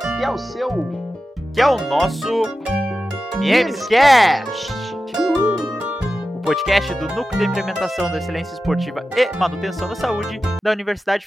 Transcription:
X:1
M:6/8
L:1/8
Q:3/8=91
K:Fm
V:1 name="Mandolin"
f4 z2 | z e f f e f | g2 f d2 e | c e d c z f |
=d e d c z d | c d c B c =e | f4- f B | [K:F] A2 c d c c |]
V:2 name="Mandolin"
=d4 z2 | z c d d c d | d2 d B2 c | =A c B A z d |
B c B A z B | G B A G A c | c4- c G | [K:F] F2 A A A A |]
V:3 name="Nylon-string guitar"
B, [AB=d] [ABd] F, [ABd] [ABd] | E, [DEG] [DEG] B, [DEG] [DEG] | G, [FGB] [FGB] G, [FGB] [FGB] | =A, [F=Ac] [FAc] A, [FAc] [FAc] |
B, [AB=d] [ABd] F, [ABd] [ABd] | C [Bc=e] [Bce] G, [Bce] [Bce] | F, [FAc] [FAc] C, [FAc] [FAc] | [K:F] F, [EFA] [EFA] C, [EFA] [EFA] |]
V:4 name="Upright bass" clef=bass
B,,,3 B,, z2 | E,,3 E, z2 | G,,3 G, z2 | =A,,3 A,, z2 |
B,,3 B,, z2 | C,,3 C, z2 | F,,3 F, z2 | [K:F] F,,2 F,, F,,2 F,, |]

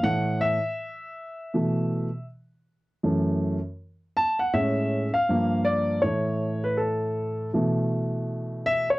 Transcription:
X:1
M:4/4
L:1/16
Q:"Swing 16ths" 1/4=80
K:Alyd
V:1 name="Grand piano"
f2 e8- e2 z4 | z6 a f e3 ^e3 =d2 | c3 B A4 z6 e c |]
V:2 name="Grand piano" clef=bass
[A,,E,A,]2 z6 [B,,E,A,]2 z6 | [F,,E,A,]2 z6 [A,,G,C]2 z2 [=G,,=F,_B,]4 | [A,,E,A,]8 [B,,E,A,]8 |]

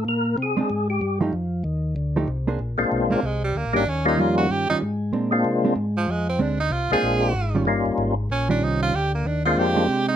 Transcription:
X:1
M:4/4
L:1/8
Q:"Swing" 1/4=189
K:Bbmix
V:1 name="Tenor saxophone"
z8 | z8 | z3 B, A, G, B, D | _D E F _G =G E z2 |
z4 z F, A, C | D E F A4- A | z4 _D =D E F | G B, D F G3 E |]
V:2 name="Tonewheel organ"
B2 A3 G2 z | z8 | z [A,B,CDF]3 z3 [G,B,_DEG] | z [G,B,_DEF]3 z4 |
z [A,B,CDF]3 z4 | z3 [A,B,CDF]3 z2 | [G,B,_DEF]3 z4 z | z3 [A,B,CDF]3 z2 |]
V:3 name="Hollow-body jazz guitar"
z3 [A,CD] z3 [F,=A,EG] | z4 z [F,=A,EG] z [B,D_Ac] | z3 [A,CD] z4 | z2 [E,G,_DF]3 [E,G,DF] z2 |
[A,CD] z2 [A,CD] z4 | [A,CD] z6 [E,G,_DF] | z4 z [E,G,_DF]3 | z4 z [A,CD]3 |]
V:4 name="Tonewheel organ" clef=bass
B,,2 C, C, A,,2 G,,2 | F,,2 E,,2 D,,2 C,,2 | B,,, B,,, _C,, C,, =C,,2 (3D,, B,,, A,,, | E,,2 F,,2 G,, G,, A,,2 |
B,,2 C,2 A,,2 F,,2 | D,,2 C,, C,, B,,,2 A,,,2 | G,,, G,,, A,,,2 B,,,2 C,,2 | D,,2 E,,2 F,,2 C,2 |]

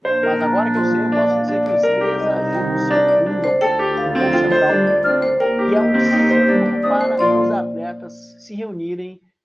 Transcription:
X:1
M:5/4
L:1/8
Q:1/4=168
K:Bb
V:1 name="Flute"
z8 z2 | z8 z2 | z8 f' z | z8 e' z |
c' z8 z |]
V:2 name="Marimba"
z2 b z c' z2 f z d | z2 e z g z2 d z c | g z f z g c z d z c | g z e z g c z d z c |
d z8 z |]
V:3 name="Grand piano"
c B z4 D z D z | B G z4 D z D z | A G z C F c D z D z | B G z C E c D z D z |
F z8 z |]
V:4 name="Clarinet"
D8- D z | E8- E z | F8- F z | G8- G z |
z8 z2 |]
V:5 name="Pipe organ" clef=bass
z4 F, z4 z | z4 E, z4 z | z4 F, z G, z C z | z4 E, z G, z C z |
F, z8 z |]
V:6 name="Double bass" clef=bass
B,,,8- B,,,2 | C,,8- C,,2 | D,,8- D,,2 | E,,8- E,,2 |
B,,, z8 z |]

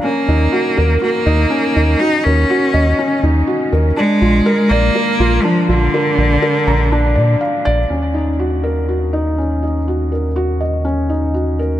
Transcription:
X:1
M:4/4
L:1/8
Q:1/4=122
K:Ebm
V:1 name="Felt piano"
D E G B G E D E | G B G e D E G B | =D F B =d B F D F | B =d B b =D d f d |
D E G B G E D E | G B G e D E G B |]
V:2 name="Cello"
B,4 B,4 | E D4 z3 | A,3 B,3 F, =D,- | =D,6 z2 |
z8 | z8 |]
V:3 name="Analog synth bass" clef=bass
z E,, z E,, z E,, z E,, | z E,, z E,, z E,, z E,, | z B,,, z B,,, z B,,, z B,,, | z B,,, z B,,,2 B,, z B,,, |
E,,8- | E,,8 |]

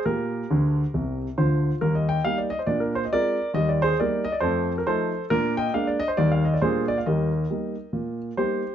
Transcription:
X:1
M:4/4
L:1/16
Q:"Swing" 1/4=137
K:Eb
V:1 name="Grand piano"
[GB]12 [Fc]4 | B e [eg]2 f d e c d B c e [Bd]4 | e d [Ac]2 [Bd]2 e d [=Ac]3 B [Ac]4 | [FB]2 [eg]2 f d e c d f e d [Ac]2 d f |
[Be]12 [Gc]4 |]
V:2 name="Grand piano" clef=bass
B,,4 [D,,D,]4 [C,,C,]4 [D,,D,]4 | [E,,G,]4 [G,B,E]4 [B,,D]4 [A,CF]4 | [E,,G,]4 [G,B,E]4 [F,,=A,]4 [F,A,E]4 | [B,,D]4 [A,B,D]4 [E,,G,B,E]4 [B,,G,B,D]4 |
[E,,G,]4 [G,B,E]4 B,,4 [G,B,E]4 |]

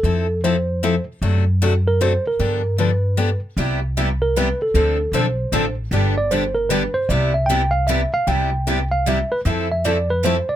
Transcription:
X:1
M:3/4
L:1/16
Q:"Swing" 1/4=153
K:C
V:1 name="Tine electric piano"
A4 c6 z2 | z6 _B2 c2 B2- | _B4 =B6 z2 | z6 _B2 =B2 A2- |
A4 c6 z2 | z2 d2 c2 _B2 =B2 c2 | d2 e2 g2 f2 e2 f2 | g6 f2 e2 B2 |
z2 e2 d2 B2 c2 d2 |]
V:2 name="Steel-string acoustic guitar"
[F,CEA]2 z2 [F,CEA] z3 [F,CEA] z3 | [C,^F,A,D^F]2 z2 [C,F,A,DF] z3 [C,F,A,DF] z3 | [D,F,B,DG]2 z2 [D,F,B,DG] z3 [D,F,B,DG] z3 | [C,G,B,EG]2 z2 [C,G,B,EG] z3 [C,G,B,EG] z3 |
[D,F,CDA]2 z2 [D,F,CDA] z3 [D,F,CDA] z3 | [D,G,B,DG]2 z2 [D,G,B,DG] z3 [D,G,B,DG] z3 | [C,G,B,EG]2 z2 [C,G,B,EG] z3 [C,G,B,EG] z3 | [C,G,B,EG]2 z2 [C,G,B,EG] z3 [C,G,B,EG] z3 |
[F,CEA]2 z2 [F,CEA] z3 [F,CEA] z3 |]
V:3 name="Steel-string acoustic guitar"
z12 | z12 | z12 | [C,G,B,EG]2 z2 [C,G,B,EG] z3 [C,G,B,EG] z3 |
[D,F,CDA]2 z2 [D,F,CDA] z3 [D,F,CDA] z3 | [D,G,B,DG]2 z2 [D,G,B,DG] z3 [D,G,B,DG] z3 | [C,G,B,EG]2 z2 [C,G,B,EG] z3 [C,G,B,EG] z3 | [C,G,B,EG]2 z2 [C,G,B,EG] z3 [C,G,B,EG] z3 |
[F,A,CEA]2 z2 [F,A,CEA] z3 [F,A,CEA] z3 |]
V:4 name="Upright bass" clef=bass
F,,12 | ^F,,12 | G,,12 | C,,12 |
D,,4 B,,,4 A,,,4 | G,,,12 | C,,12 | C,,12 |
F,,12 |]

